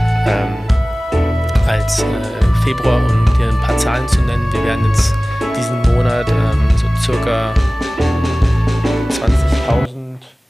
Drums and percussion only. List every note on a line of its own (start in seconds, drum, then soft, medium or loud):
0.08 closed hi-hat soft
0.26 cross-stick medium
0.26 closed hi-hat medium
0.69 kick loud
0.69 closed hi-hat medium
1.12 closed hi-hat medium
1.55 kick loud
1.55 cross-stick loud
1.55 closed hi-hat medium
1.80 closed hi-hat medium
1.98 closed hi-hat medium
2.24 closed hi-hat medium
2.42 kick loud
2.42 closed hi-hat loud
2.67 closed hi-hat medium
2.84 closed hi-hat medium
3.09 closed hi-hat medium
3.27 kick loud
3.27 cross-stick loud
3.27 closed hi-hat medium
3.51 closed hi-hat medium
3.69 cross-stick medium
3.69 closed hi-hat medium
3.94 cross-stick medium
4.12 kick loud
4.12 closed hi-hat medium
4.55 closed hi-hat medium
4.98 kick loud
4.98 cross-stick loud
4.98 closed hi-hat medium
5.23 closed hi-hat medium
5.41 closed hi-hat medium
5.66 closed hi-hat medium
5.84 kick loud
5.84 closed hi-hat loud
6.10 closed hi-hat medium
6.27 closed hi-hat medium
6.52 closed hi-hat medium
6.70 kick loud
6.70 cross-stick medium
6.70 closed hi-hat medium
6.95 closed hi-hat soft
7.13 closed hi-hat medium
7.56 kick loud
7.56 snare medium
7.81 snare medium
8.00 snare medium
8.24 snare medium
8.42 kick loud
8.42 snare medium
8.67 snare medium
8.85 snare medium
9.10 snare medium
9.28 kick loud
9.28 snare medium
9.52 snare medium
9.70 mid tom medium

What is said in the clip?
ähm, als äh, Februar, um dir ein paar Zahlen zu nennen. Wir werden jetzt diesen Monat ähm, so circa 20.000